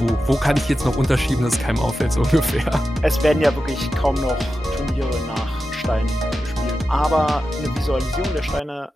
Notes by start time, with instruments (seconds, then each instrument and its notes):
Already playing: analog synth pad D#5 C6
0.08 fm bass F#1, fm electric piano A#3 C#4 F4 F#4 C#5, kick, closed hi-hat
0.32 soft synth lead D#5, open hi-hat
0.45 fm electric piano A#3 C#4 F4 F#4 F5, closed hi-hat
0.56 kick, snare, closed hi-hat
0.69 closed hi-hat
0.80 fm bass D#1, fm electric piano D#3 A#3 C#4 F4 F#4 C#5, open hi-hat
0.93 closed hi-hat
1.04 kick, closed hi-hat
1.17 fm bass D#1, fm electric piano D#3 A#3 C#4 D#4 G4 C#5
1.28 fm bass C#2, open hi-hat
1.52 fm electric piano D#3 A#3 C#4 D#4 C#5, kick, snare, closed hi-hat
1.65 fm electric piano D#3 A#3 C#4 D#4 G4 C5
1.76 fm bass A#1, open hi-hat
1.89 closed hi-hat
2.00 fm bass A#1, fm electric piano A#2 A#3 C#4 D#4 G#4 C5, kick, closed hi-hat
2.24 soft synth lead D#5, open hi-hat
2.37 fm electric piano A#2 A#3 C#4 D#4 G#4 D#5, closed hi-hat
2.48 kick, snare, closed hi-hat
2.61 closed hi-hat
2.72 fm bass A#1, fm electric piano A#2 A#3 C#4 D#4 G#4 C5, soft synth lead D#5, open hi-hat
2.85 closed hi-hat
2.96 kick, closed hi-hat
3.09 fm electric piano A#2 A#3 C#4 D#4 G#4 C5, soft synth lead C#5
3.20 open hi-hat
3.33 fm bass F2, soft synth lead F5
3.44 fm electric piano A#2 A#3 C#4 D#4 G#4 C5, kick, snare, closed hi-hat
3.57 fm electric piano A#2 A#3 C#4 D#4 G#4 A#4
3.68 open hi-hat
3.81 fm bass A#1, closed hi-hat
3.92 fm bass F#1, fm electric piano A#3 C#4 F4 F#4 C#5, kick, closed hi-hat
4.05 closed hi-hat
4.16 soft synth lead D#5, open hi-hat
4.29 fm electric piano A#3 C#4 F4 F#4 F5, closed hi-hat
4.40 kick, snare, closed hi-hat
4.53 closed hi-hat
4.64 fm bass D#1, fm electric piano D#3 A#3 C#4 F4 F#4 C#5, open hi-hat
4.77 closed hi-hat
4.88 kick, closed hi-hat
5.01 fm electric piano D#3 A#3 C#4 D#4 G4 C#5, snare
5.12 fm bass D#2, open hi-hat
5.36 fm electric piano D#3 A#3 C#4 D#4 G4 C#5, kick, snare, closed hi-hat
5.49 fm electric piano D#3 A#3 C#4 D#4 G4 C5
5.60 open hi-hat
5.73 closed hi-hat
5.84 fm bass A#1, fm electric piano A#2 A#3 C#4 D#4 G#4 C5, kick, closed hi-hat
6.08 soft synth lead D#5, open hi-hat
6.21 fm electric piano A#2 A#3 C#4 D#4 G#4 D#5, closed hi-hat
6.32 kick, snare, closed hi-hat
6.45 closed hi-hat
6.56 fm bass A#1, fm electric piano A#2 A#3 C#4 D#4 G#4 C5, soft synth lead D#5, open hi-hat
6.69 closed hi-hat
6.80 kick, closed hi-hat
6.93 fm electric piano A#2 A#3 C#4 D#4 G#4 C5
7.04 soft synth lead F5, open hi-hat
7.17 fm bass F2
7.28 fm electric piano A#2 A#3 C#4 D#4 G#4 C5, kick, snare, closed hi-hat
7.41 fm electric piano A#2 A#3 C#4 D#4 G#4 A#4
7.52 open hi-hat
7.65 fm bass A#1, closed hi-hat
7.76 fm bass F#1, fm electric piano A#3 C#4 F4 F#4 C#5, kick, closed hi-hat
8.00 soft synth lead D#5, open hi-hat
8.13 fm electric piano A#3 C#4 F4 F#4 F5, closed hi-hat
8.24 kick, snare, closed hi-hat
8.37 closed hi-hat
8.48 fm bass D#1, fm electric piano D#3 A#3 C#4 F4 F#4 C#5, open hi-hat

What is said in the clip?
wo, wo kann ich jetzt noch unterschieben, dass es keinem auffällt, so ungefähr. Es werden ja wirklich kaum noch Turniere nach Steinen gespielt. Aber eine Visualisierung der Steine